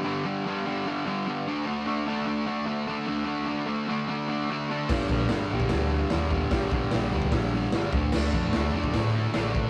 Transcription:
<<
  \new Staff \with { instrumentName = "Distorted electric guitar" } { \clef bass \time 4/4 \key g \minor \tempo 4 = 148 <g, d g>8 <g, d g>8 <g, d g>8 <g, d g>8 <g, d g>8 <g, d g>8 <g, d g>8 <d a d'>8 | <d a d'>8 <d a d'>8 <d a d'>8 <d a d'>8 <d a d'>8 <d a d'>8 <d a d'>8 <d a d'>8 | <d a d'>8 <d a d'>8 <d a d'>8 <d a d'>8 <d a d'>8 <d a d'>8 <d a d'>8 <d a d'>8 | <g, d g>8 <g, d g>8 <g, d g>8 <g, d g>8 <g, d g>8 <g, d g>8 <g, d g>8 <g, d g>8 |
<g, d g>8 <g, d g>8 <g, d g>8 <g, d g>8 <g, d g>8 <g, d g>8 <g, d g>8 <d a d'>8 | <d a d'>8 <d a d'>8 <d a d'>8 <d a d'>8 <d a d'>8 <d a d'>8 <d a d'>8 <d a d'>8 | }
  \new Staff \with { instrumentName = "Fingered electric bass" } { \clef bass \time 4/4 \key g \minor r1 | r1 | r1 | g,,8 bes,,8 g,,8 bes,,8 d,4 ees,4 |
g,,4 bes,,8 d,8 bes,,4 g,,8 d,8 | d,8 f,8 d,8 f,8 a,4 a,,4 | }
  \new DrumStaff \with { instrumentName = "Drums" } \drummode { \time 4/4 r4 r4 r4 r4 | r4 r4 r4 r4 | r4 r4 r4 r4 | <cymc bd sn>8 bd8 <hho sn>8. bd16 <hho bd sn>4 <hho sn>8 bd8 |
<hho bd sn>8 bd8 <hho sn>8. bd16 <hho bd sn>4 <hho sn>8 bd8 | <cymc sn>8 bd8 <hho sn>8. bd16 <hho bd sn>4 <hho sn>8 bd8 | }
>>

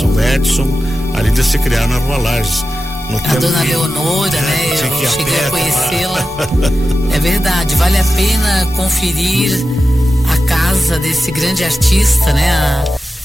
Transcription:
<<
  \new Staff \with { instrumentName = "String section" } { \time 4/4 \key e \dorian \tempo 4 = 74 << { <fis'' d'''>1~ | <fis'' d'''>1 | <fis'' d'''>2.~ <fis'' d'''>8 b'8~ | b'1 | } \\ { <g a''>1 | <a' cis'''>1 | <g a''>2.~ <g a''>8 <a' b''>8~ | <a' b''>1 | } >> }
  \new Staff \with { instrumentName = "Clean electric guitar" } { \time 4/4 \key e \dorian r1 | r4. r16 <cis'' e''>16 <b' d''>16 <a' cis''>16 b'16 <fis' a'>4~ <fis' a'>16 | r1 | r1 | }
  \new Staff \with { instrumentName = "Tine electric piano" } { \time 4/4 \key e \dorian << { r1 | r2 r8 d''8 fis''8 a''8 | r1 | r2. <e'' a''>16 <cis'' fis''>16 <b' e''>16 <a' d''>16 | } \\ { <e b d' fis' g' a'>1 | <cis d a e' fis'>1 | <e b d' fis' g' a'>2.~ <e b d' fis' g' a'>8 <b, b cis' d' a'>8~ | <b, b cis' d' a'>2.~ <b, b cis' d' a'>8 r8 | } >> }
  \new Staff \with { instrumentName = "808-style bass" } { \clef bass \time 4/4 \key e \dorian e,,4. e,,2~ e,,8 | r1 | e,,4. b,,2 r8 | b,,4. r4 b,,4. | }
>>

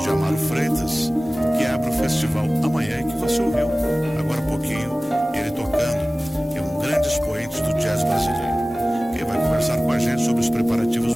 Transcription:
\new Staff \with { instrumentName = "Felt piano" } { \time 3/4 \key ees \major \tempo 4 = 98 << { g'2 ees''4 | c''2 bes'8 d''16 c''16 | bes'2 f''4 | d''2 d''4 |
ees''8. f''16 g''16 aes''16 g''8 f''4 | ees''4. r4. | } \\ { \tuplet 3/2 { ees8 ees'8 bes8 ees'8 bes8 ees'8 bes8 ees'8 bes8 } | \tuplet 3/2 { ees8 ees'8 bes8 ees'8 bes8 ees'8 bes8 ees'8 bes8 } | \tuplet 3/2 { ees8 d'8 c'8 d'8 c'8 d'8 c'8 d'8 c'8 } | \tuplet 3/2 { ees8 d'8 c'8 d'8 c'8 d'8 c'8 d'8 c'8 } |
\tuplet 3/2 { ees8 f'8 bes8 f'8 bes8 f'8 bes8 f'8 bes8 } | \tuplet 3/2 { ees8 f'8 bes8 f'8 bes8 f'8 bes8 f'8 bes8 } | } >> }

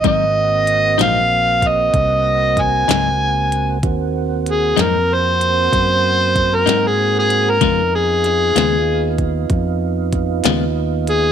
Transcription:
<<
  \new Staff \with { instrumentName = "Harmonica" } { \time 12/8 \key aes \mixolydian \tempo 4. = 63 ees''4. f''4 ees''4. aes''2 | r4 aes'8 bes'8 c''2~ c''16 bes'8 aes'8 aes'8 bes'16~ | bes'8 aes'2 r2. aes'8 | }
  \new Staff \with { instrumentName = "Tonewheel organ" } { \time 12/8 \key aes \mixolydian <bes c' ges'>1. | <bes c' ges'>1. | <ces' ees' f'>1. | }
  \new Staff \with { instrumentName = "Clean electric guitar" } { \time 12/8 \key aes \mixolydian <aes, ges c' ees'>8 r4 <aes, ges c' ees'>8 r2 r8 <aes, ges c' ees'>8 r4 | r4. <aes, ges c' ees'>8 r2 r8 <aes, ges c' ees'>8 r4 | <des aes ces' f'>8 r4 <des aes ces' f'>8 r2 r8 <des aes ces' f'>8 r4 | }
  \new Staff \with { instrumentName = "Fingered electric bass" } { \clef bass \time 12/8 \key aes \mixolydian aes,,4. bes,,4. c,4. des,4. | ees,4. f,4. ges,4. aes,4. | f,4. ees,4. f,4. ees,4. | }
  \new DrumStaff \with { instrumentName = "Drums" } \drummode { \time 12/8 <hh bd>4 hh8 <hh sn>4 <hh bd>8 <hh bd>4 <hh bd>8 <hh sn>4 hh8 | <hh bd>4 hh8 <hh sn>4 hh8 <hh bd>4 <hh bd>8 <hh sn>4 hh8 | <hh bd>4 <hh sn>8 <hh sn>4 <hh bd>8 <hh bd>4 <hh bd>8 <hh sn>4 hh8 | }
>>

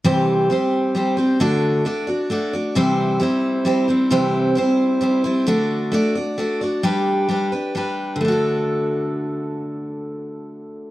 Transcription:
\new Staff \with { instrumentName = "Steel-string acoustic guitar" } { \time 3/4 \key d \mixolydian \tempo 4 = 132 <c e g c' g' c''>4 <g c' g' c''>4 <g c' g' c''>8 <g c' g' c''>8 | <d a d' fis' d''>4 <a d' fis' d''>8 <d' fis' d''>8 <a d' fis' d''>8 <d' fis' d''>8 | <c e g c' e' c''>4 <g c' e' c''>4 <g c' e' c''>8 <g c' e' c''>8 | <c e g c' e' c''>4 <g c' e' c''>4 <g c' e' c''>8 <g c' e' c''>8 |
<d a d' fis' d''>4 <a d' fis' d''>8 <d' fis' d''>8 <a d' fis' d''>8 <d' fis' d''>8 | <g d' g' b'>4 <g d' g' b'>8 <d' g' b'>8 <g d' g' b'>4 | <d a d' fis' a'>2.~ | <d a d' fis' a'>2. | }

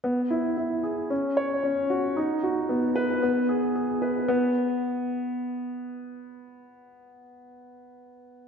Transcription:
\new Staff \with { instrumentName = "Upright piano" } { \time 4/4 \key e \major \tempo 4 = 113 b8 e'8 e'8 gis'8 cis'8 cis''8 cis'8 fis'8 | dis'8 fis'8 b8 b'8 b8 gis'8 gis'8 b'8 | b8 r2. r8 | r1 | }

